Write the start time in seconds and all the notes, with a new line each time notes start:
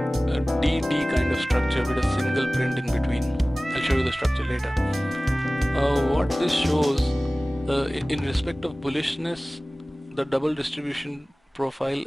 Already playing: C3 E3 B3 C4 D4
0.00 A4
0.14 C2, closed hi-hat
0.47 E3 B3 C4 D4 E4, closed hi-hat
0.66 B1, kick
0.81 E3 G3 C4 D4 E4 C5, closed hi-hat
1.01 muted fretless electric bass stroke, closed hi-hat
1.16 E2, kick, closed hi-hat
1.35 closed hi-hat
1.50 C2 E3 B3 C4 D4 G4 A#4, kick, closed hi-hat
1.85 D#5, closed hi-hat
2.01 G2 E3 B3 C4 D4 G4, kick, closed hi-hat
2.19 G5, closed hi-hat
2.53 C3, closed hi-hat
2.72 closed hi-hat
2.87 C2 E3 B3 C4 D4 E4, closed hi-hat
3.22 closed hi-hat
3.39 B1, kick, closed hi-hat
3.56 E5, closed hi-hat
3.75 muted fretless electric bass stroke
3.91 E2, kick, closed hi-hat
4.25 C2 D5, kick, closed hi-hat
4.43 C5
4.59 A4, closed hi-hat
4.76 G2 E3 B3 C4 D4 E4, kick, closed hi-hat
4.93 G4, closed hi-hat
5.11 closed hi-hat
5.27 C3, kick, closed hi-hat
5.44 E3 B3 C4 D4 G4
5.62 C2, kick, closed hi-hat
5.94 E3 B3 C4 D4 A4, closed hi-hat
6.14 B1
6.29 E3 B3 C4 D4 G4, snare
6.48 muted fretless electric bass stroke, snare
6.64 E2, snare
6.82 snare
6.94 E3 B3 C4, crash
6.98 C2 D4, kick
7.02 G4
8.01 mid tom
8.18 floor tom
8.35 kick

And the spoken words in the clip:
a DD kind of structure with a single print in between. I'll show you the structure later. Uh, what this shows uh, in respect of bullishness the double distribution profile